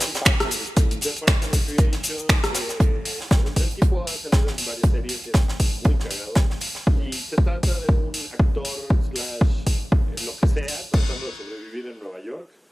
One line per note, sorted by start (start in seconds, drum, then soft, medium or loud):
0.00 snare medium
0.00 closed hi-hat medium
0.00 open hi-hat loud
0.00 shaker medium
0.15 snare loud
0.15 closed hi-hat medium
0.15 closed hi-hat soft
0.15 shaker soft
0.25 finger snap loud
0.25 kick loud
0.25 snare loud
0.25 closed hi-hat medium
0.25 shaker soft
0.40 cross-stick medium
0.40 snare soft
0.40 closed hi-hat medium
0.51 closed hi-hat medium
0.51 open hi-hat loud
0.51 shaker medium
0.66 closed hi-hat soft
0.66 shaker soft
0.76 kick loud
0.76 closed hi-hat medium
0.76 shaker soft
0.91 closed hi-hat soft
0.91 shaker soft
1.01 closed hi-hat medium
1.01 open hi-hat loud
1.01 shaker medium
1.17 closed hi-hat soft
1.17 shaker soft
1.27 finger snap loud
1.27 kick loud
1.27 snare loud
1.27 closed hi-hat medium
1.27 shaker soft
1.42 snare medium
1.42 closed hi-hat soft
1.42 shaker soft
1.53 kick medium
1.53 closed hi-hat medium
1.53 open hi-hat loud
1.53 shaker medium
1.68 shaker soft
1.78 kick loud
1.78 closed hi-hat medium
1.78 shaker soft
1.93 snare soft
1.93 closed hi-hat soft
2.03 closed hi-hat medium
2.03 open hi-hat loud
2.03 shaker medium
2.18 closed hi-hat soft
2.18 shaker soft
2.29 finger snap loud
2.29 kick loud
2.29 snare loud
2.29 closed hi-hat medium
2.29 shaker soft
2.44 cross-stick medium
2.44 snare soft
2.44 closed hi-hat soft
2.44 shaker soft
2.55 snare medium
2.55 closed hi-hat medium
2.55 open hi-hat loud
2.55 shaker medium
2.69 snare soft
2.69 closed hi-hat soft
2.69 shaker soft
2.80 kick loud
2.80 closed hi-hat medium
3.05 open hi-hat medium
3.05 open hi-hat loud
3.21 snare soft
3.31 kick loud
3.31 snare loud
3.31 closed hi-hat medium
3.45 snare soft
3.56 kick medium
3.56 closed hi-hat medium
3.56 open hi-hat loud
3.71 closed hi-hat soft
3.82 kick loud
3.82 closed hi-hat medium
4.07 closed hi-hat medium
4.07 open hi-hat loud
4.32 kick loud
4.32 snare loud
4.32 closed hi-hat medium
4.47 snare soft
4.58 closed hi-hat medium
4.58 open hi-hat loud
4.83 kick loud
4.83 closed hi-hat medium
5.09 closed hi-hat medium
5.09 open hi-hat medium
5.24 closed hi-hat soft
5.34 kick loud
5.34 snare loud
5.34 closed hi-hat medium
5.48 snare medium
5.60 kick medium
5.60 closed hi-hat medium
5.60 open hi-hat medium
5.85 kick loud
5.85 closed hi-hat medium
6.00 snare soft
6.11 closed hi-hat medium
6.11 open hi-hat loud
6.35 kick loud
6.35 snare loud
6.35 closed hi-hat medium
6.50 snare soft
6.61 closed hi-hat medium
6.61 open hi-hat medium
6.75 snare soft
6.87 kick loud
7.12 open hi-hat medium
7.38 kick loud
7.63 kick medium
7.63 open hi-hat medium
7.89 kick loud
8.14 open hi-hat loud
8.39 kick loud
8.65 open hi-hat medium
8.90 kick loud
9.16 open hi-hat loud
9.41 kick loud
9.67 kick medium
9.67 open hi-hat medium
9.92 kick loud
10.17 open hi-hat loud
10.43 kick loud
10.68 open hi-hat medium
10.94 kick medium
10.94 crash medium